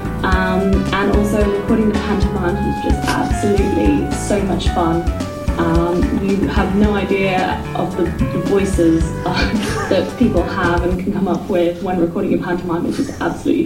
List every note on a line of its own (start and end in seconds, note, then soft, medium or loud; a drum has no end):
0.00 0.30 D3 medium
0.00 0.05 G3 medium
0.00 0.30 G3 medium
0.00 0.31 B3 medium
0.00 0.05 D4 medium
0.00 0.06 F#4 medium
0.00 0.20 G4 medium
0.00 0.06 B4 medium
0.00 0.30 F#5 medium
0.04 0.24 A1 medium
0.04 0.32 G3 medium
0.04 0.32 D4 medium
0.04 0.33 F#4 medium
0.04 0.33 B4 medium
0.04 closed hi-hat medium
0.19 closed hi-hat medium
0.32 0.61 D2 loud
0.32 2.20 D3 medium
0.32 2.20 F#3 medium
0.32 2.20 D4 medium
0.32 2.20 E4 medium
0.32 0.76 E5 loud
0.32 kick loud
0.32 closed hi-hat medium
0.46 closed hi-hat medium
0.60 snare soft
0.60 closed hi-hat medium
0.73 0.92 C#2 medium
0.73 0.84 E4 medium
0.73 0.84 G4 medium
0.73 0.84 B4 loud
0.73 1.16 D5 loud
0.73 kick loud
0.73 snare soft
0.73 closed hi-hat medium
0.86 snare loud
0.86 clap medium
1.01 closed hi-hat soft
1.13 1.33 B1 medium
1.13 1.54 F#3 medium
1.13 1.54 D4 medium
1.13 1.54 E4 medium
1.13 1.25 E4 medium
1.13 1.25 F#4 medium
1.13 1.25 A4 medium
1.13 1.55 C#5 medium
1.13 1.44 C#5 loud
1.13 kick loud
1.13 closed hi-hat medium
1.27 closed hi-hat soft
1.40 1.62 A3 loud
1.40 1.62 C#4 loud
1.40 1.62 F#4 loud
1.40 1.99 B4 medium
1.40 kick loud
1.40 closed hi-hat loud
1.55 closed hi-hat medium
1.68 1.87 A1 medium
1.68 2.08 F#3 medium
1.68 2.09 D4 medium
1.68 2.09 E4 medium
1.68 2.09 B4 medium
1.68 closed hi-hat medium
1.81 closed hi-hat soft
1.94 2.13 D2 loud
1.94 2.16 A3 loud
1.94 2.16 C#4 loud
1.94 2.16 F#4 loud
1.94 snare loud
1.94 clap medium
1.98 2.37 G#4 medium
2.09 closed hi-hat medium
2.22 2.70 C#2 loud
2.22 4.64 C#3 medium
2.22 4.10 F3 medium
2.22 3.09 G#3 medium
2.22 4.10 G#3 medium
2.22 4.10 B3 medium
2.22 3.09 C#4 medium
2.22 3.09 F4 medium
2.22 2.29 A#4 medium
2.22 kick loud
2.22 closed hi-hat medium
2.29 3.13 B4 medium
2.36 closed hi-hat medium
2.43 2.55 G5 medium
2.49 closed hi-hat medium
2.53 2.95 G#5 loud
2.63 closed hi-hat medium
2.76 snare soft
2.76 closed hi-hat medium
2.90 3.09 C#2 medium
2.90 3.32 F#5 loud
2.90 kick loud
2.90 snare soft
2.90 closed hi-hat medium
3.03 snare loud
3.03 clap medium
3.17 closed hi-hat medium
3.29 3.50 G#2 medium
3.29 3.62 F5 loud
3.29 kick medium
3.29 closed hi-hat medium
3.44 closed hi-hat soft
3.56 3.77 F2 medium
3.56 kick loud
3.56 closed hi-hat loud
3.60 4.00 G#5 loud
3.71 closed hi-hat medium
3.85 4.04 C#2 medium
3.85 4.05 G#3 medium
3.85 4.06 C#4 medium
3.85 4.06 F4 medium
3.85 4.06 B4 medium
3.85 kick medium
3.85 closed hi-hat medium
3.98 4.38 F#5 medium
3.98 closed hi-hat soft
4.11 4.31 A1 loud
4.11 4.32 G3 medium
4.11 4.67 G3 medium
4.11 6.82 A3 medium
4.11 4.33 C#4 medium
4.11 4.33 E4 medium
4.11 4.67 E4 medium
4.11 4.33 A4 medium
4.11 snare medium
4.11 clap medium
4.25 closed hi-hat soft
4.38 4.58 A1 medium
4.38 4.66 G3 medium
4.38 4.66 C#4 medium
4.38 4.67 E4 medium
4.38 4.67 F#4 medium
4.38 closed hi-hat medium
4.52 closed hi-hat medium
4.66 4.95 D2 medium
4.66 6.82 C3 medium
4.66 6.82 F#3 medium
4.66 6.83 D4 medium
4.66 5.09 F#5 loud
4.66 kick loud
4.66 closed hi-hat medium
4.79 closed hi-hat medium
4.93 snare soft
4.93 closed hi-hat medium
5.07 5.26 F#2 medium
5.07 5.23 E5 medium
5.07 kick medium
5.07 snare soft
5.07 closed hi-hat medium
5.20 5.47 D5 medium
5.20 snare loud
5.20 clap medium
5.34 closed hi-hat medium
5.47 5.67 E2 medium
5.47 5.88 F#3 medium
5.47 5.88 C4 medium
5.47 5.89 D4 medium
5.47 5.89 A4 medium
5.47 6.26 D5 loud
5.47 kick medium
5.47 closed hi-hat medium
5.61 closed hi-hat soft
5.74 kick loud
5.74 closed hi-hat loud
5.88 closed hi-hat medium
6.02 6.21 D2 medium
6.02 6.43 F#3 medium
6.02 6.43 C4 medium
6.02 6.43 D4 medium
6.02 6.44 A4 medium
6.02 kick medium
6.02 closed hi-hat medium
6.14 closed hi-hat soft
6.29 snare medium
6.29 clap medium
6.42 6.52 C2 medium
6.42 closed hi-hat medium
6.56 6.66 E2 loud
6.56 6.77 F#3 medium
6.56 6.77 C4 medium
6.56 6.77 D4 medium
6.56 6.78 A4 medium
6.56 kick loud
6.56 open hi-hat medium
6.70 6.80 A1 medium
6.70 closed hi-hat medium
6.84 7.03 D2 medium
6.84 7.25 F#3 medium
6.84 7.25 D4 medium
6.84 7.25 E4 medium
6.84 6.91 B4 medium
6.84 7.42 B4 medium
6.84 kick loud
6.84 crash medium
6.91 7.28 C#5 medium
6.97 closed hi-hat medium
7.11 closed hi-hat medium
7.23 7.33 D3 medium
7.23 snare soft
7.23 closed hi-hat soft
7.37 7.79 F#3 medium
7.37 7.79 D4 medium
7.37 7.79 E4 medium
7.37 7.93 A4 medium
7.37 7.79 C#5 medium
7.37 snare loud
7.37 clap medium
7.51 7.61 D2 medium
7.51 closed hi-hat soft
7.64 7.84 D3 medium
7.64 open hi-hat medium
7.78 closed hi-hat soft
7.91 8.33 F#3 medium
7.91 8.33 D4 medium
7.91 8.33 E4 medium
7.91 8.06 A4 medium
7.91 8.34 C#5 medium
7.91 closed hi-hat loud
8.05 8.15 D2 medium
8.05 closed hi-hat soft
8.19 8.39 D3 medium
8.19 8.71 C#5 loud
8.19 kick medium
8.19 closed hi-hat medium
8.32 closed hi-hat soft
8.46 8.87 F#3 medium
8.46 8.87 D4 medium
8.46 8.87 E4 medium
8.46 8.88 C#5 loud
8.46 snare loud
8.46 clap medium
8.58 8.69 D2 medium
8.58 closed hi-hat medium
8.73 8.85 C#2 medium
8.73 kick medium
8.73 open hi-hat medium
8.85 8.96 D2 medium
8.85 closed hi-hat medium
9.00 9.20 G1 medium
9.00 9.41 G3 medium
9.00 9.42 D4 medium
9.00 9.42 F#4 medium
9.00 9.42 B4 medium
9.00 9.58 B4 loud
9.00 kick medium
9.00 closed hi-hat medium
9.13 closed hi-hat soft
9.27 closed hi-hat medium
9.41 9.51 G2 medium
9.41 kick medium
9.41 closed hi-hat medium
9.54 9.95 G3 medium
9.54 9.96 D4 medium
9.54 9.96 F#4 medium
9.54 10.13 A4 medium
9.54 9.96 B4 medium
9.54 snare loud
9.54 clap medium
9.68 9.78 G1 medium
9.68 closed hi-hat soft
9.82 10.01 G2 medium
9.82 open hi-hat medium
9.96 closed hi-hat soft
10.08 10.50 G3 medium
10.08 10.50 D4 medium
10.08 10.50 F#4 medium
10.08 10.40 G4 medium
10.08 10.50 B4 medium
10.08 closed hi-hat loud
10.22 10.32 G1 loud
10.22 closed hi-hat soft
10.36 10.56 G2 medium
10.36 10.92 B4 loud
10.36 kick medium
10.36 closed hi-hat medium
10.50 closed hi-hat soft
10.62 10.83 E1 loud
10.62 10.95 G#3 medium
10.62 10.95 D4 medium
10.62 10.95 E4 medium
10.62 10.95 B4 medium
10.62 snare medium
10.62 clap medium
10.78 kick loud
10.78 closed hi-hat soft
10.91 10.95 E1 medium
10.91 kick medium
10.91 open hi-hat medium